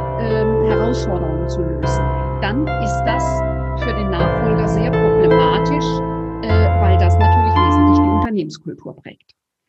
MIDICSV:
0, 0, Header, 1, 2, 480
1, 0, Start_track
1, 0, Key_signature, 0, "major"
1, 0, Tempo, 742574
1, 683, Tempo, 779221
1, 1163, Time_signature, 6, 3, 24, 8
1, 1163, Tempo, 842697
1, 1643, Tempo, 763359
1, 2123, Tempo, 744417
1, 3563, Tempo, 797872
1, 4043, Tempo, 725514
1, 5221, End_track
2, 0, Start_track
2, 0, Title_t, "Harp"
2, 0, Program_c, 0, 46
2, 0, Note_on_c, 0, 36, 42
2, 0, Note_on_c, 0, 60, 36
2, 0, Note_on_c, 0, 72, 60
2, 197, Note_on_c, 0, 69, 58
2, 445, Note_off_c, 0, 72, 0
2, 446, Note_off_c, 0, 60, 0
2, 448, Note_on_c, 0, 65, 35
2, 454, Note_on_c, 0, 60, 36
2, 455, Note_on_c, 0, 72, 62
2, 1149, Note_off_c, 0, 36, 0
2, 1153, Note_off_c, 0, 72, 0
2, 1156, Note_on_c, 0, 36, 46
2, 1160, Note_on_c, 0, 72, 63
2, 1181, Note_off_c, 0, 69, 0
2, 1187, Note_off_c, 0, 65, 0
2, 1638, Note_on_c, 0, 77, 65
2, 1883, Note_off_c, 0, 60, 0
2, 1888, Note_on_c, 0, 76, 55
2, 1889, Note_on_c, 0, 60, 39
2, 1893, Note_on_c, 0, 64, 39
2, 2050, Note_off_c, 0, 77, 0
2, 2364, Note_on_c, 0, 74, 65
2, 2603, Note_off_c, 0, 72, 0
2, 2606, Note_on_c, 0, 33, 49
2, 2610, Note_on_c, 0, 72, 72
2, 2625, Note_off_c, 0, 36, 0
2, 2776, Note_off_c, 0, 74, 0
2, 3082, Note_on_c, 0, 69, 73
2, 3313, Note_off_c, 0, 60, 0
2, 3314, Note_off_c, 0, 64, 0
2, 3319, Note_off_c, 0, 72, 0
2, 3319, Note_on_c, 0, 60, 39
2, 3323, Note_on_c, 0, 64, 45
2, 3327, Note_on_c, 0, 72, 76
2, 4054, Note_on_c, 0, 41, 55
2, 4056, Note_on_c, 0, 77, 77
2, 4062, Note_off_c, 0, 33, 0
2, 4063, Note_off_c, 0, 76, 0
2, 4066, Note_off_c, 0, 60, 0
2, 4067, Note_off_c, 0, 64, 0
2, 4069, Note_off_c, 0, 72, 0
2, 4527, Note_on_c, 0, 81, 91
2, 4758, Note_on_c, 0, 62, 48
2, 4762, Note_on_c, 0, 84, 95
2, 4765, Note_on_c, 0, 65, 46
2, 5221, Note_off_c, 0, 41, 0
2, 5221, Note_off_c, 0, 62, 0
2, 5221, Note_off_c, 0, 65, 0
2, 5221, Note_off_c, 0, 69, 0
2, 5221, Note_off_c, 0, 77, 0
2, 5221, Note_off_c, 0, 81, 0
2, 5221, Note_off_c, 0, 84, 0
2, 5221, End_track
0, 0, End_of_file